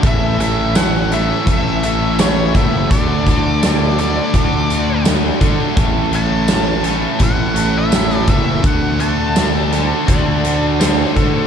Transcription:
<<
  \new Staff \with { instrumentName = "Lead electric guitar" } { \time 4/4 \key a \major \tempo 4 = 84 e''8 e''8 fis''8 e''8 e''8 e''8 cis''8 e''8 | d''4. d''4. r4 | r8 a''4. fis''8. e''8. e''8 | fis''8 a''2. r8 | }
  \new Staff \with { instrumentName = "Electric slide guitar" } { \time 4/4 \key a \major r1 | r1 | r1 | r2 d''4 c''8 a'8 | }
  \new Staff \with { instrumentName = "Overdriven electric guitar" } { \time 4/4 \key a \major <a, e a cis' e' a'>8 <a, e a cis' e' a'>8 <a, e a cis' e' a'>8 <a, e a cis' e' a'>8 <a, e a cis' e' a'>8 <a, e a cis' e' a'>8 <a, e a cis' e' a'>8 <a, e a cis' e' a'>8 | <d a d' fis' a'>8 <d a d' fis' a'>8 <d a d' fis' a'>8 <d a d' fis' a'>8 <d a d' fis' a'>8 <d a d' fis' a'>8 <d a d' fis' a'>8 <d a d' fis' a'>8 | <a, e a cis' e' a'>8 <a, e a cis' e' a'>8 <a, e a cis' e' a'>8 <a, e a cis' e' a'>8 <a, e a cis' e' a'>8 <a, e a cis' e' a'>8 <a, e a cis' e' a'>8 <a, e a cis' e' a'>8 | <d a d' fis' a'>8 <d a d' fis' a'>8 <d a d' fis' a'>8 <d a d' fis' a'>8 <d a d' fis' a'>8 <d a d' fis' a'>8 <d a d' fis' a'>8 <d a d' fis' a'>8 | }
  \new Staff \with { instrumentName = "Overdriven electric guitar" } { \time 4/4 \key a \major <a, a>8 <a, e a>8 <a, e a>8 <a, e a>8 <a, e a>8 <a, e a>8 <a, e a>8 <a, e a>8 | <d a d'>8 <d a d'>8 <d a d'>8 <d a d'>8 <d a d'>8 <d a d'>8 <d a d'>8 <d a d'>8 | <a, e a>8 <a, e a>8 <a, e a>8 <a, e a>8 <a, e a>8 <a, e a>8 <a, e a>8 <a, e a>8 | <d a d'>8 <d a d'>8 <d a d'>8 <d a d'>8 <d a d'>8 <d a d'>8 <d a d'>8 <d a d'>8 | }
  \new Staff \with { instrumentName = "Picked electric bass" } { \clef bass \time 4/4 \key a \major a,,2 a,,4. fis,,8 | d,2 d,4. d16 r16 | a,,2 a,,4. fis,,8 | d,2 d,4. d16 r16 | }
  \new DrumStaff \with { instrumentName = "Drums" } \drummode { \time 4/4 <hh bd>8 <hh sn>8 <hh sn tamb>8 hh8 <hh bd>8 hh8 <hh sn tamb>8 <hh bd>8 | <hh bd>8 <hh bd>8 <hh sn tamb>8 hh8 <hh bd>8 hh8 <hh sn tamb>8 <hh bd>8 | <hh bd>8 hh8 <hh sn tamb>8 hh8 <hh bd>8 hh8 <hh sn tamb>16 sn16 <hh bd>8 | <hh bd>8 hh8 <hh sn tamb>8 hh8 <hh bd>8 hh8 <hh sn tamb>8 <hh bd>8 | }
>>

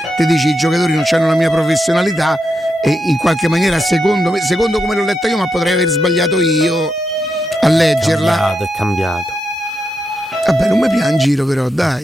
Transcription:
\new Staff \with { instrumentName = "Lead electric guitar" } { \time 4/4 \key e \major \tempo 4 = 64 fis''4 e''2 gis''4 | fis''2 b'4 dis''4 | e''4 gis''2 e''4 | }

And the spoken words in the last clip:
ti dici i giocatori non hanno la mia professionalità e in qualche maniera secondo me, secondo come l'ho letta io, ma potrei aver sbagliato io a leggerla. cambiato, è cambiato. Vabbè, non mi piace in giro però, dai.